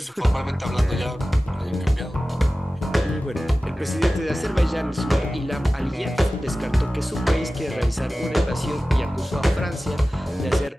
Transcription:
0.25 slap bass F#1, kick, closed hi-hat
0.38 muted conga
0.65 slap bass F#1, closed hi-hat, high conga
0.78 slap bass F#2, kick, closed hi-hat
0.92 high conga, low conga
1.05 low conga
1.19 slap bass F#1, closed hi-hat, high conga
1.32 kick, closed hi-hat, muted conga
1.46 slap bass F#1, muted conga
1.61 slap bass F#2
1.73 closed hi-hat, high conga
1.87 kick, closed hi-hat, muted conga
2.00 high conga
2.14 slap bass E1, low conga
2.29 closed hi-hat
2.41 slap bass F#1, kick, closed hi-hat, muted conga
2.81 slap bass F#1, closed hi-hat, high conga
2.94 slap bass F#2, kick, snare, clap, closed hi-hat
3.09 muted conga, high conga, low conga
3.22 low conga
3.35 slap bass E2, closed hi-hat, high conga
3.48 kick, closed hi-hat
3.62 slap bass F#1, muted conga
3.76 slap bass F#2
3.88 closed hi-hat, high conga
4.03 slap bass F#2, kick, snare, clap, closed hi-hat
4.15 muted conga, high conga
4.30 slap bass E2, low conga
4.44 slap bass A1, closed hi-hat
4.57 slap bass B1, kick, closed hi-hat
4.98 slap bass B1, closed hi-hat, high conga
5.11 slap bass B2, kick, snare, clap, closed hi-hat
5.25 muted conga, high conga, low conga
5.38 low conga
5.51 slap bass C#2, closed hi-hat, high conga
5.64 kick, closed hi-hat
5.79 slap bass B1, muted conga
5.93 slap bass B2
6.06 closed hi-hat, high conga
6.19 kick, snare, clap, closed hi-hat, muted conga
6.33 muted conga, high conga
6.47 slap bass A1, low conga
6.61 closed hi-hat
6.74 slap bass B1, kick, closed hi-hat
6.88 muted conga
7.01 open hi-hat
7.15 slap bass B1, closed hi-hat, high conga
7.27 slap bass B2, kick, snare, clap, closed hi-hat
7.42 high conga
7.54 open hi-hat, low conga
7.68 slap bass A2, closed hi-hat, high conga
7.81 kick, closed hi-hat, muted conga
7.97 slap bass B1, muted conga
8.09 slap bass B2, open hi-hat
8.23 closed hi-hat, high conga
8.36 kick, snare, clap, closed hi-hat, muted conga
8.49 slap bass E1, high conga
8.64 slap bass F#1, open hi-hat, low conga
8.78 slap bass E1, closed hi-hat
8.91 slap bass F#1, kick, closed hi-hat, muted conga
9.05 muted conga
9.18 open hi-hat
9.32 slap bass F#1, closed hi-hat, high conga
9.44 slap bass F#2, kick, snare, clap, closed hi-hat
9.59 muted conga, high conga, low conga
9.71 open hi-hat, low conga
9.86 slap bass F#1, closed hi-hat, high conga
9.98 kick, closed hi-hat
10.13 slap bass F#1, muted conga
10.26 slap bass F#2, open hi-hat
10.40 closed hi-hat, high conga
10.53 kick, snare, clap, closed hi-hat

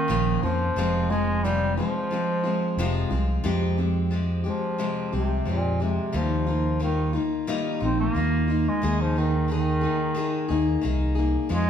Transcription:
Already playing: bass clarinet D#3
0.08 fingered electric bass A#1, steel-string acoustic guitar A#2 F3 A#3 C#4 F4
0.43 fingered electric bass F2, bass clarinet F3, steel-string acoustic guitar A#3 C#4 F4
0.76 fingered electric bass F1, steel-string acoustic guitar F2 C3 F3 G#3 C4 F4
1.10 bass clarinet G#3, steel-string acoustic guitar G#3 C4 F4
1.14 steel-string acoustic guitar F3
1.43 steel-string acoustic guitar F2 C3 F3 C4 F4, bass clarinet G3
1.76 bass clarinet F3, steel-string acoustic guitar G#3 C4 F4
1.81 steel-string acoustic guitar F3
2.11 steel-string acoustic guitar F3 G#3 C4 F4
2.43 steel-string acoustic guitar F3 G#3 C4 F4
2.77 fingered electric bass F1, steel-string acoustic guitar F2 C3 F3 G#3 C4 F4
3.10 fingered electric bass C2, steel-string acoustic guitar F3 G#3 C4 F4
3.44 steel-string acoustic guitar F2 C3 F3 G#3 C4 G4, fingered electric bass F2
3.77 steel-string acoustic guitar F3 G#3 C4 G4
4.11 steel-string acoustic guitar F3 G#3 C4 G4
4.44 bass clarinet F3, steel-string acoustic guitar F3 G#3 C4 G4
4.78 steel-string acoustic guitar F2 C3 F3 G#3 C4 G4
5.12 fingered electric bass C2, bass clarinet C3, steel-string acoustic guitar F3 G#3 C4 G4
5.45 fingered electric bass F2, bass clarinet A#2, steel-string acoustic guitar F3 G#3 C4 G4
5.80 bass clarinet C3, steel-string acoustic guitar F3 G#3 C4 G4
6.12 fingered electric bass D#2, steel-string acoustic guitar D#3 G3 A#3 D#4 F4, bass clarinet F3
6.46 steel-string acoustic guitar A#3 D#4 F4
6.80 bass clarinet D#3, steel-string acoustic guitar G3 A#3 D#4 F4
7.13 steel-string acoustic guitar A#3 D#4 F4
7.47 steel-string acoustic guitar D#3 G3 A#3 D#4 F4
7.80 fingered electric bass A#1, steel-string acoustic guitar A#3 D#4 F4, bass clarinet C4
8.00 bass clarinet A#3
8.15 fingered electric bass D#2, steel-string acoustic guitar G3 A#3 D#4 F4
8.48 steel-string acoustic guitar A#3 D#4 F4
8.68 bass clarinet G#3
8.82 fingered electric bass D#2, steel-string acoustic guitar D#3 A#3 D#4 G#4
9.01 bass clarinet F3
9.16 bass clarinet D#3, steel-string acoustic guitar A#3 D#4 G#4
9.48 steel-string acoustic guitar D#3 A#3 D#4 G#4, bass clarinet D#3
9.81 steel-string acoustic guitar A#3 D#4 G#4
10.15 steel-string acoustic guitar D#3 A#3 D#4 G#4
10.48 fingered electric bass D#2, steel-string acoustic guitar A#3 D#4 G#4
10.81 fingered electric bass C2, steel-string acoustic guitar D#3 A#3 D#4 G#4
11.15 steel-string acoustic guitar A#3 D#4 G#4
11.49 fingered electric bass F2, steel-string acoustic guitar F3 G#3 C#4 F4, bass clarinet G#3

